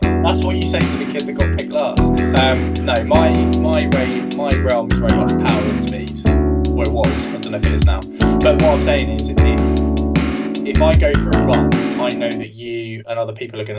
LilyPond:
<<
  \new Staff \with { instrumentName = "Tine electric piano" } { \time 4/4 \key e \dorian \tempo 4 = 77 <g b d' e' fis'>2~ <g b d' e' fis'>8 <g b d' e' fis'>4. | <g b d' e' fis'>2~ <g b d' e' fis'>8 <g b d' e' fis'>4 r8 | <a cis' d' e' fis'>2~ <a cis' d' e' fis'>8 <a cis' d' e' fis'>4. | <a cis' d' e' fis'>2~ <a cis' d' e' fis'>8 <a cis' d' e' fis'>4. | }
  \new Staff \with { instrumentName = "Slap bass" } { \clef bass \time 4/4 \key e \dorian e,4~ e,16 r8 e,16 r8 e,,16 e,4~ e,16 | e,4~ e,16 r8 e,16 r16 b,,16 b,,16 e,8 d,8. | d,4~ d,16 r8 d,16 r8 a,,16 d,4~ d,16 | d,4~ d,16 r8 d,16 r16 a,,16 a,,16 d,16 r4 | }
  \new DrumStaff \with { instrumentName = "Drums" } \drummode { \time 4/4 hh8 hh16 hh16 <hh sn>16 hh16 hh16 hh16 hh16 hh16 hh16 hh16 <hh sn>8 hh16 hh16 | hh16 sn16 hh16 hh16 <hh sn>16 hh16 hh16 hh16 hh16 hh16 hh16 hh16 <hh sn>16 hh16 hh16 hh16 | <hh bd>8 hh16 hh16 <hh sn>16 hh16 hh16 hh16 <hh bd>16 hh16 hh16 hh16 <hh sn>8 hh16 hh16 | <hh bd>16 sn16 hh16 hh16 <hh sn>16 hh16 hh16 hh16 <hh bd>16 hh16 hh16 hh16 <hh sn>16 hh16 hh16 hh16 | }
>>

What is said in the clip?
That's what you say to the kid that got picked last. Um, no, my my ray, my realm is very much power and speed. Well, it was. I don't know if it is now. But what I'm saying is, if if I go for a run, I know that you and other people are going